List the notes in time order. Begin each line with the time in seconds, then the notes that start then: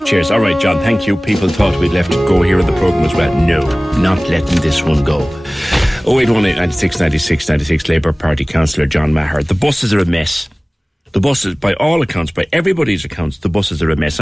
0.05 C#4
1.35 snare
1.48 snare
1.58 C#2 F3 G#3 C#4 F4 G#4 C#5 F5 C#6, kick, crash
1.85 closed hi-hat
1.98 F2 D#4 B4 D#5
2.09 C#2 F3 G#3 C#4 F4 G#4 C#5, snare, closed hi-hat
2.36 F3 C#4 A#4, kick, closed hi-hat
2.50 B1
2.62 A#1 F3 C#4 F4 G#4, kick, closed hi-hat
2.76 snare
2.88 F3 C#4 G#4, closed hi-hat
3.02 B1, snare
3.13 B1 F3 C#4 F4 G#4 C#5, snare, closed hi-hat
3.39 C2, kick, closed hi-hat
3.65 C#2 F3 G#3 C#4 D#4 F4 G#4 C#5, kick, closed hi-hat
3.92 F2, kick, closed hi-hat
4.05 D#4 B4 D#5
4.16 F3 G#3 C#4 F4 G#4 C#5, snare, closed hi-hat
4.43 C#2 F3 C#4 G#4, kick, closed hi-hat
4.55 F2
4.69 D#2 F3 A#3 C#4 F4 F#4 A#4, closed hi-hat
4.94 C#2 F3 C#4 G#4, kick, closed hi-hat
5.08 snare
5.19 D#2 F3 C#4 F4 G#4 C#5, snare, closed hi-hat
5.45 C#2, closed hi-hat
5.59 snare
5.71 B1 F#3 D#4 B4, kick, closed hi-hat
5.97 closed hi-hat
6.10 D#2
6.22 B1 F#3 D#4 F#4 B4 D#5, snare, closed hi-hat
6.48 kick, closed hi-hat
6.62 A#1
6.74 G#1 F#3 D#4 F4 B4 D#6 F#6, kick, closed hi-hat
6.88 snare
7.00 closed hi-hat
7.13 A#1, snare
7.24 A1 F#3 D#4 F#4 G#4 B4 D#5, snare, closed hi-hat
7.50 A#1 D#4, kick, open hi-hat
7.66 snare
7.77 B1 F#3 D#4 B4, kick, closed hi-hat
8.03 D#2, kick, closed hi-hat
8.27 F#3 D#4 F#4 G#4 B4 D#5, snare, closed hi-hat
8.54 B1, kick, closed hi-hat
8.68 D#2
8.79 F#3 D#4 B4, snare
8.93 C#2
9.07 B1, high tom
9.18 B2, high tom
9.30 F#2 F#3 D#4 F#4 B4 D#5, mid tom
9.58 A#1, floor tom
9.70 floor tom